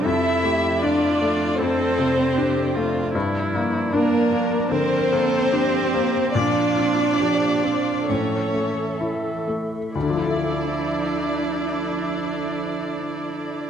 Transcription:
<<
  \new Staff \with { instrumentName = "Violin section" } { \time 4/4 \key d \minor \tempo 4 = 72 e''4 d''4 c''2 | r4 bes'4 c''2 | d''2 cis''4 r4 | d''1 | }
  \new Staff \with { instrumentName = "Ambient pad" } { \time 4/4 \key d \minor << { d''1~ | d''1 | c''2 e''2 | e''1 | } \\ { <f a'>1 | <f bes>1~ | <f bes>2 <e a'>2 | <f a'>1 | } >> }
  \new Staff \with { instrumentName = "Viola" } { \time 4/4 \key d \minor a'8 g'8 f'4 a'4 g'8 f'8 | e'4 d'4 bes'8 a'8 g'4 | f'4 g'8 f'8 a'4. r8 | e'1 | }
  \new Staff \with { instrumentName = "Cello" } { \time 4/4 \key d \minor e'4 d'4 c'2 | r4 bes4 c'2 | d'2 cis'4 r4 | d'1 | }
  \new Staff \with { instrumentName = "Felt piano" } { \time 4/4 \key d \minor f,8 a8 d'8 a8 f,8 c8 d'8 a8 | g,8 bes8 d'8 bes8 d8 bes8 d'8 bes8 | bes,8 c'8 f8 c'8 a,8 a8 e'8 a8 | <d, d f e' a' e''>1 | }
>>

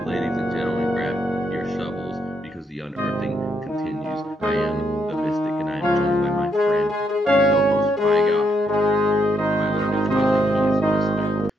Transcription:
<<
  \new Staff \with { instrumentName = "Trumpet section" } { \time 4/4 \key aes \major \tempo 4 = 84 <des'' ges''>2.~ <des'' ges''>8 r8 | <c'' ees''>8 r4. <c'' ees''>8 r4. | <des'' f''>8 r4. <des'' f''>8 r4. | <c'' ees''>4 <c'' ees''>4 <c'' ees''>4 <c'' ees''>4 | }
  \new Staff \with { instrumentName = "French horn section" } { \time 4/4 \key aes \major bes2.~ bes8 r8 | c'4 ees'8 ees'16 ees'16 aes'4 ees'4 | f'4 aes'8 aes'16 aes'16 des''4 aes'4 | aes'4 ees'8 ees'16 ees'16 c'4 ees'8 ees'16 bes16 | }
  \new Staff \with { instrumentName = "Trombone section" } { \clef bass \time 4/4 \key aes \major bes,2.~ bes,8 r8 | c4 ees8 ees16 ees16 aes4 ees4 | f4 aes8 aes16 aes16 des'4 aes4 | aes4 ees8 ees16 ees16 c4 ees8 ees16 bes,16 | }
  \new Staff \with { instrumentName = "Tuba" } { \clef bass \time 4/4 \key aes \major ges,,2.~ ges,,8 r8 | aes,,4 r4 ees,4 r4 | des,4 r4 aes,,4 r4 | aes,,1 | }
>>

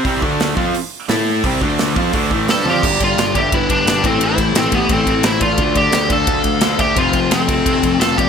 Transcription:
<<
  \new Staff \with { instrumentName = "Lead electric guitar" } { \time 4/4 \key g \mixolydian \tempo 4 = 174 r1 | r2. c''8 d''8~ | d''8 d''4 e''8 b'8 b'4 a'8 | c''4 a'8 g'8 a'4 c''8 d''8~ |
d''8 d''4 f''2 e''8 | c''4 a'2 f''8 d''8 | }
  \new Staff \with { instrumentName = "Lead electric guitar" } { \time 4/4 \key g \mixolydian r1 | r2. a'8 g'8~ | g'8 f'4 g'8 e'8 d'4 c'8 | e'4 c'8 b8 c'4 e'8 f'8~ |
f'8 g'4 a'2 g'8 | f'4 c'2 a'8 g'8 | }
  \new Staff \with { instrumentName = "Distorted electric guitar" } { \time 4/4 \key g \mixolydian <c g c'>8 <d a d'>4 <f c' f'>8 r4 <a e' a'>4 | <c g c'>8 <d a d'>4 <f c' f'>8 <d a d'>8 <a, e a>8 <g d' g'>8 <f c' f'>8 | r1 | r1 |
r1 | r1 | }
  \new Staff \with { instrumentName = "Distorted electric guitar" } { \clef bass \time 4/4 \key g \mixolydian <c g c'>8 <d a d'>4 <f c' f'>8 r4 <a e' a'>4 | <c g c'>8 <d a d'>4 <f c' f'>8 <d a d'>8 <a, e a>8 <g d' g'>8 <f c' f'>8 | <g, d g>4. <g, d g>4. <g, d g>8 <a, e a>8~ | <a, e a>4 <a, e a>4. <a, e a>4 r8 |
<d a d'>4. <d a d'>4. <d a d'>4 | <f, c f>4. <f, c f>4. <f, c f>4 | }
  \new Staff \with { instrumentName = "Picked electric bass" } { \clef bass \time 4/4 \key g \mixolydian c,8 d,4 f,8 r4 a,4 | c,8 d,4 f,8 d,8 a,,8 g,8 f,8 | g,,8 g,,8 g,,8 g,,8 g,,8 g,,8 g,,8 a,,8 | a,,8 a,,8 a,,4 a,,8 a,,8 a,,8 a,,8 |
d,8 d,8 d,8 d,8 d,8 d,8 d,8 d,8 | f,,8 f,,8 f,,4 f,,8 f,,8 f,,8 f,,8 | }
  \new DrumStaff \with { instrumentName = "Drums" } \drummode { \time 4/4 <hho bd>8 bd8 <hho sn>8 bd8 hho4 <hho sn>4 | <hho bd>8 bd8 <hho sn>8 bd8 <hho bd>8 bd8 <hho sn>8 tommh8 | <cymc bd>8 <bd cymr>8 <cymr sn>8 <bd cymr>8 <bd cymr>8 <bd cymr>8 <cymr sn>8 <bd cymr>8 | cymr8 <bd cymr>8 <cymr sn>8 <bd cymr>8 <bd cymr>8 <bd cymr>8 <cymr sn>8 <bd cymr>8 |
<bd cymr>8 <bd cymr>8 <cymr sn>8 <bd cymr>8 <bd cymr>8 <bd cymr>8 <cymr sn>8 <bd cymr>8 | <bd cymr>8 <bd cymr>8 <cymr sn>8 <bd cymr>8 <bd cymr>8 <bd cymr>8 <cymr sn>8 <bd cymr>8 | }
>>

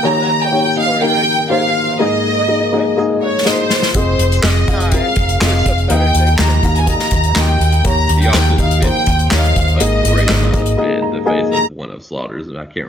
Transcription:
<<
  \new Staff \with { instrumentName = "Violin section" } { \time 4/4 \key ees \mixolydian \tempo 4 = 123 bes''8. g''8. f''8 g''4 f''4 | ees''2 r8 des''8 c''4 | c''4 ees''4 f''4 f''4 | g''4 bes''8. aes''16 bes''4 g''4 |
bes''8. g''8. f''8 g''4 f''4 | ees''2 r4. bes''8 | }
  \new Staff \with { instrumentName = "Felt piano" } { \time 4/4 \key ees \mixolydian <bes ees' g' des''>4 <bes ees' g' des''>8 <bes ees' g' ees''>8 <bes ees' g' bes'>4 <bes ees' g' c''>4 | <bes ees' aes' ees''>4 <bes ees' aes' ees''>8 <bes ees' aes' ees''>8 <bes ees' aes' ees''>4 <bes ees' aes' ees''>4 | <c' f' aes' ees''>4 <c' f' aes' ees''>8 <c' f' aes' f''>8 <c' f' aes' bes'>4 <c' f' aes' ees''>4 | <bes ees' g' ees''>4 <bes ees' g' ees''>8 <bes ees' g' f''>8 <bes ees' g' ees''>4 <bes ees' g' ees''>4 |
<bes ees' g' des''>4 <bes ees' g' bes'>8 <bes ees' g' ees''>8 <bes ees' g' c''>4 <bes ees' g' des'' ees''>4 | <bes ees' aes' ees''>4 <bes ees' aes' ees''>8 <bes ees' aes' ees''>8 <bes ees' aes' ees''>4 <bes ees' aes' ees''>4 | }
  \new Staff \with { instrumentName = "Felt piano" } { \clef bass \time 4/4 \key ees \mixolydian ees4. r2 r8 | aes,4. r2 r8 | r1 | ees4. r2 r8 |
ees4. r2 r8 | aes,4. r4 bes''8 aes''4 | }
  \new Staff \with { instrumentName = "Fingered electric bass" } { \clef bass \time 4/4 \key ees \mixolydian r1 | r1 | f,,8 f,,8 f,,8 f,,8. r16 f,,8 f,,8 f,,8 | ees,8 ees,8 ees,8 ees,8. r16 ees,8 ees,8 ees,8 |
ees,8 ees,8 ees,8 ees,8. r16 ees,8 ees,8 ees,8 | aes,,8 aes,,8 aes,,8 r2 r8 | }
  \new DrumStaff \with { instrumentName = "Drums" } \drummode { \time 4/4 r4 r4 r4 r4 | r4 r4 r4 sn8 sn16 sn16 | <hh bd>8 hh16 hh16 <hc sn>8 <hh bd>16 hh16 <hh bd>8 <hh bd>16 hh16 <hc sn>8 <hh bd>16 hh16 | hh8 hh16 hh16 <hc sn>8 <hh bd>16 hh16 <hh bd>16 sn16 <hh bd>16 hh16 <hc sn>8 hh16 hh16 |
<hh bd>8 hh16 hh16 <hc sn>8 <hh bd>16 hh16 <hh bd>8 <hh bd>16 hh16 <hc sn>16 hh16 <hh bd>16 hh16 | hh8 hh16 hh16 <hc sn>8 <hh bd>16 hh16 r4 r4 | }
>>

